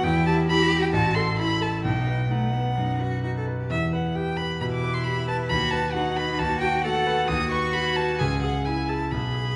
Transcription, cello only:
0.05 0.48 E4 loud
0.48 0.92 G4 loud
0.93 1.37 F#4 loud
1.38 1.83 E4 medium
1.85 2.25 D#4 medium
2.29 2.56 A3 medium
2.54 2.78 B3 medium
2.77 3.02 D#4 medium
3.01 3.23 F#4 medium
3.24 3.35 F#4 medium
3.37 3.45 A4 medium
3.59 3.70 G4 medium
4.61 5.51 E4 medium
5.49 5.94 F#4 loud
5.95 6.41 D#4 medium
6.40 6.86 F#4 loud
6.84 7.27 A4 loud
7.28 8.20 F#4 loud
8.19 8.65 G#4 loud
8.66 9.13 E4 medium
9.12 9.55 G#4 medium

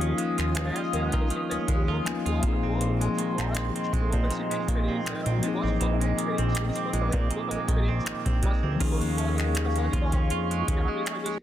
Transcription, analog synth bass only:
0.00 0.13 D#2 loud
0.39 0.71 D#2 medium
0.93 1.11 D#2 medium
1.13 1.28 D#3 loud
1.51 1.58 D#2 soft
1.68 2.01 D#2 medium
2.06 2.14 D#2 soft
2.26 2.41 D#2 medium
2.43 3.08 A#1 loud
3.38 3.71 A#1 medium
3.93 4.11 A#1 medium
4.13 4.28 A#2 loud
4.51 4.58 A#2 medium
4.68 5.01 A#2 medium
5.06 5.14 A#1 soft
5.26 5.41 A#1 medium
5.63 5.78 A1 medium
5.81 6.13 A#1 loud
6.38 6.71 A#1 medium
6.93 7.11 A#1 medium
7.13 7.28 A#2 loud
7.51 7.58 A#1 soft
7.68 8.01 A#1 medium
8.06 8.14 A#1 medium
8.26 8.41 A#1 medium
8.63 8.78 D2 medium
8.81 9.89 D#2 loud
9.93 10.32 D#2 medium
10.30 10.63 F2 medium
10.68 10.86 D#2 medium

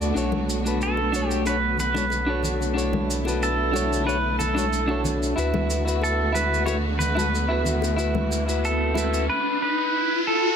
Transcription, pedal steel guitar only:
0.83 1.29 A4 medium
1.29 1.43 G4 medium
1.47 1.79 B4 medium
1.80 2.41 B4 medium
3.43 4.04 A4 medium
4.07 4.38 B4 medium
4.39 5.00 A4 medium
6.03 6.34 A4 medium
6.34 6.65 B4 medium
6.66 6.75 C#5 loud
6.99 7.61 B4 medium
8.65 9.29 A4 medium
9.29 9.61 B4 loud
9.62 10.23 B4 loud
10.27 10.55 A4 medium

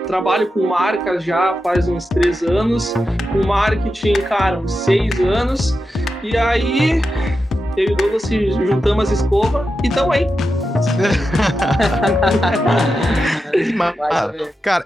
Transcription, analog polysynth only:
0.19 0.42 C4 medium
0.19 0.42 D#4 medium
0.19 0.42 A#4 loud
0.55 0.70 C4 medium
0.55 0.71 D#4 medium
0.55 0.71 G4 loud
0.79 1.10 C4 medium
0.79 1.10 D#4 medium
0.79 1.10 G4 loud
1.27 1.58 C4 medium
1.27 1.58 D#4 medium
1.27 1.58 G4 loud
1.75 1.98 A#3 medium
1.75 1.98 C#4 medium
1.75 1.98 F4 medium
2.11 2.34 A#3 medium
2.11 2.34 C#4 medium
2.11 2.34 D#4 loud
2.47 2.63 A#3 medium
2.47 2.63 C#4 medium
2.47 2.63 F4 loud
2.71 3.02 A#3 medium
2.71 3.02 C#4 medium
2.71 3.02 F4 loud
3.19 3.50 A#3 medium
3.19 3.50 C#4 medium
3.19 3.50 G#4 loud
3.67 3.90 A#3 medium
3.67 3.90 C#4 medium
3.67 3.90 F4 loud
4.03 4.26 A#3 medium
4.03 4.26 C#4 medium
4.03 4.26 F4 loud
4.39 4.54 A#3 medium
4.39 4.55 C#4 medium
4.39 4.55 F4 loud
4.63 4.94 A#3 medium
4.63 4.94 C#4 medium
4.63 4.94 F4 loud
5.11 5.42 A#3 medium
5.11 5.42 C#4 medium
5.11 5.42 G4 loud
5.59 5.82 C4 medium
5.59 5.82 D#4 medium
5.59 5.82 G4 loud
5.95 6.18 C4 medium
5.95 6.18 D#4 medium
5.95 6.18 F4 loud
6.31 6.46 C4 medium
6.31 6.47 D#4 medium
6.31 6.47 A#4 loud
6.55 6.86 C4 medium
6.55 6.86 D#4 medium
6.55 6.86 G4 loud
7.03 7.34 C4 medium
7.03 7.34 D#4 medium
7.03 7.34 G4 loud
7.51 7.74 C4 medium
7.51 7.74 D#4 medium
7.51 7.74 G4 medium
7.87 8.10 C4 medium
7.87 8.10 D#4 medium
7.87 8.10 A#4 loud
8.23 8.39 C4 medium
8.23 8.39 D#4 medium
8.23 8.39 G4 loud
8.47 8.78 C4 medium
8.47 8.78 D#4 medium
8.47 8.78 G4 loud
8.95 9.26 C4 medium
8.95 9.26 D#4 medium
8.95 9.26 G4 loud
9.43 9.66 A#3 medium
9.43 9.66 C#4 medium
9.43 9.66 F4 medium
9.79 10.40 A#3 medium
9.79 10.41 C#4 medium
9.79 10.41 F4 medium
10.87 11.18 A#3 medium
10.87 11.18 C#4 medium
10.87 11.18 F4 medium
11.35 11.58 A#3 medium
11.35 11.58 C#4 medium
11.35 11.58 F4 loud
11.71 12.09 A#3 medium
11.71 12.10 C#4 medium
11.71 12.10 F4 medium
12.31 12.92 A#3 medium
12.31 12.93 C#4 medium
12.31 12.93 F4 medium

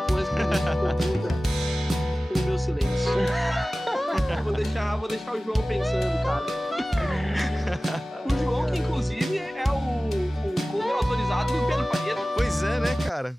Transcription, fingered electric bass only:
0.09 0.19 D2 loud
0.31 1.10 D2 medium
1.45 2.24 D2 medium
2.35 2.75 C2 medium
2.81 3.61 B1 medium
4.18 4.98 D2 medium
5.55 6.35 B1 medium
6.93 7.72 D2 medium
8.30 9.09 B1 medium
9.66 10.46 D2 medium
11.02 11.82 B1 medium
12.38 13.09 D2 medium

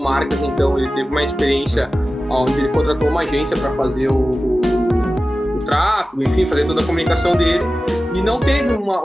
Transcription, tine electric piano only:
0.00 1.89 C#4 medium
0.00 1.89 F4 medium
0.00 1.89 G#4 medium
1.93 4.05 B3 medium
1.93 4.05 D#4 medium
1.93 4.05 G#4 medium
4.10 5.68 B3 medium
4.10 5.68 D#4 medium
4.10 5.68 G#4 medium
6.25 8.38 A#3 medium
6.25 8.38 D#4 medium
6.25 8.38 F#4 medium
8.42 8.78 C#4 medium
8.42 8.78 F4 medium
8.42 8.78 G#4 medium

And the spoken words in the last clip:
marcas, então ele teve uma experiência uhum. onde ele contratou uma agência para fazer o, o o tráfego, enfim, fazer toda a comunicação dele, e não teve uma,